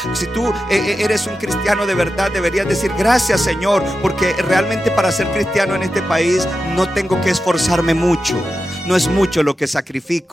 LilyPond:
<<
  \new Staff \with { instrumentName = "Violin section" } { \time 4/4 \key b \major \tempo 4 = 127 b'1 | ais'1 | cis''4 e''2. | cis''2. e''4 |
dis''4 fis''2. | }
  \new Staff \with { instrumentName = "Bandoneon" } { \time 4/4 \key b \major <b' dis''>8. <gis' b'>8. <b' dis''>16 <cis'' e''>16 <dis'' fis''>8 <cis'' e''>8 <b' dis''>8 <b' dis''>8~ | <b' dis''>8 <b' dis''>4 <ais' cis''>8 <gis' b'>4 <dis' ais'>8. <gis' cis''>16~ | <gis' cis''>8. <b' dis''>8. <cis'' e''>2 <ais' cis''>8~ | <ais' cis''>8 <b' dis''>4 <cis'' e''>16 <dis'' fis''>4 r16 <ais' cis''>8. <b' dis''>16~ |
<b' dis''>8. <gis' b'>8. <b' dis''>16 <cis'' e''>8 r8. <b' dis''>8. gis''16 | }
  \new Staff \with { instrumentName = "String section" } { \time 4/4 \key b \major <b dis' fis'>4. <b dis' fis'>4. <b dis' fis'>8 r8 | <gis b gis'>4. <gis b gis'>4. <ais b gis'>8 r8 | <cis' e' gis'>4. <cis' e' gis'>4. <cis' e' gis'>8 r8 | <cis' e' fis'>4. <ais e' fis'>4. <ais e' fis'>8 r8 |
<b dis' fis'>4. <b dis' fis'>4. <b dis' fis'>8 r8 | }
  \new Staff \with { instrumentName = "Nylon-string guitar" } { \time 4/4 \key b \major <b, fis b dis' fis'>8 r4 <b, fis b dis' fis'>8 r4 <b, fis b dis' fis'>8 r8 | <b, dis ais b gis'>8 r4 <b, dis ais b gis'>8 r4 <b, dis ais b gis'>8 r8 | <cis e gis cis' e'>8 r4 <cis e gis cis' e'>8 r4 <cis e gis cis' e'>8 r8 | <cis e ais cis' fis'>8 r4 <cis e ais cis' fis'>8 r4 <cis e ais cis' fis'>8 r8 |
<b, fis b dis' fis'>8 r4 <b, fis b dis' fis'>8 r4 <b, fis b dis' fis'>8 r8 | }
  \new Staff \with { instrumentName = "Double bass" } { \clef bass \time 4/4 \key b \major b,,4. fis,,4. b,,8 r8 | b,,4. b,,4. b,,8 r8 | cis,4. gis,,4. cis,8 r8 | fis,,4. cis,4. fis,,8 r8 |
b,,4. fis,,4. b,,8 r8 | }
>>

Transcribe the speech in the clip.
Si tú eh, eh, eres un cristiano de verdad, deberías decir gracias Señor, porque realmente para ser cristiano en este país no tengo que esforzarme mucho. No es mucho lo que sacrifico,